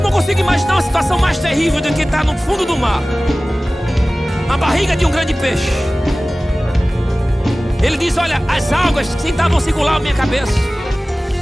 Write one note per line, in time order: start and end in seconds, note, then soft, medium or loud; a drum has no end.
0.00 0.88 F#1 medium
0.00 1.14 A#3 medium
0.00 1.15 B3 medium
0.00 1.16 D#4 medium
0.00 1.16 F#4 medium
0.00 0.13 D#5 medium
0.15 0.35 F#5 medium
0.15 closed hi-hat medium
0.35 1.18 G#5 medium
0.49 0.71 G#3 medium
0.49 0.71 D#4 medium
0.49 0.72 F#4 medium
0.49 0.72 B4 medium
0.49 snare loud
0.49 closed hi-hat medium
0.84 closed hi-hat medium
1.03 1.17 C#2 medium
1.18 1.35 D#2 medium
1.18 6.71 A#3 medium
1.18 6.71 C#4 medium
1.18 6.72 F4 medium
1.18 6.72 F#4 medium
1.18 1.88 D#5 loud
1.18 kick loud
1.18 closed hi-hat medium
1.38 1.82 D#2 medium
1.54 closed hi-hat medium
1.88 2.10 D#3 medium
1.88 2.19 D#3 medium
1.88 2.10 C#4 medium
1.88 2.11 F#4 medium
1.88 2.11 A#4 medium
1.88 snare loud
1.88 closed hi-hat medium
2.23 kick medium
2.23 closed hi-hat medium
2.58 3.30 A#4 medium
2.58 closed hi-hat medium
2.77 3.66 C#2 medium
2.93 closed hi-hat medium
3.27 3.49 D#3 medium
3.27 3.49 C#4 medium
3.27 3.50 F#4 medium
3.27 3.63 G#4 medium
3.27 3.50 A#4 medium
3.27 snare loud
3.27 closed hi-hat medium
3.62 3.84 C#5 medium
3.62 closed hi-hat medium
3.81 3.95 A#1 medium
3.81 4.16 A#4 medium
3.97 4.13 D#2 medium
3.97 kick loud
3.97 closed hi-hat medium
4.15 4.60 D#2 medium
4.15 4.84 A#4 medium
4.32 closed hi-hat medium
4.66 4.88 D#3 medium
4.66 4.97 D#3 medium
4.66 4.88 C#4 medium
4.66 4.89 F#4 medium
4.66 4.89 A#4 medium
4.66 snare loud
4.66 closed hi-hat medium
4.88 5.70 C#5 medium
5.01 kick medium
5.01 closed hi-hat medium
5.36 closed hi-hat medium
5.54 6.28 C#2 medium
5.71 6.74 D#5 medium
5.71 closed hi-hat medium
6.05 6.27 D#3 medium
6.05 6.27 C#4 medium
6.05 6.28 F#4 medium
6.05 6.28 A#4 medium
6.05 snare loud
6.05 closed hi-hat medium
6.40 6.57 C#2 medium
6.40 closed hi-hat medium
6.59 6.74 A#1 medium
6.73 6.91 A#1 medium
6.73 9.48 A#3 medium
6.73 9.49 D4 medium
6.73 9.49 F4 medium
6.73 9.50 G#4 medium
6.73 kick loud
6.73 closed hi-hat medium
6.94 7.38 A#1 medium
7.10 closed hi-hat medium
7.44 7.66 A#2 medium
7.44 7.75 A#2 medium
7.44 7.66 G#3 medium
7.44 7.67 D4 medium
7.44 7.67 F4 medium
7.44 snare loud
7.44 closed hi-hat medium
7.79 kick medium
7.79 closed hi-hat medium
8.14 closed hi-hat medium
8.32 9.22 G#1 medium
8.49 8.67 D5 medium
8.49 closed hi-hat medium
8.69 9.35 A#4 medium
8.83 9.05 A#2 medium
8.83 9.05 G#3 medium
8.83 9.05 D4 medium
8.83 9.05 F4 medium
8.83 snare loud
8.83 closed hi-hat medium
9.18 closed hi-hat medium
9.36 9.51 F2 medium
9.36 10.04 G#4 medium
9.52 9.68 G#1 medium
9.52 10.96 B3 medium
9.52 10.96 D#4 medium
9.52 10.96 F#4 medium
9.52 10.96 A#4 medium
9.52 kick loud
9.52 closed hi-hat medium
9.71 10.15 G#1 medium
9.87 closed hi-hat medium
10.07 10.40 F#4 medium
10.22 10.43 G#2 medium
10.22 10.52 G#2 medium
10.22 10.44 F#3 medium
10.22 10.44 B3 medium
10.22 10.44 D#4 medium
10.22 snare loud
10.22 closed hi-hat medium
10.42 10.75 G#4 medium
10.57 kick medium
10.57 closed hi-hat medium
10.77 10.96 F#4 medium
10.91 closed hi-hat medium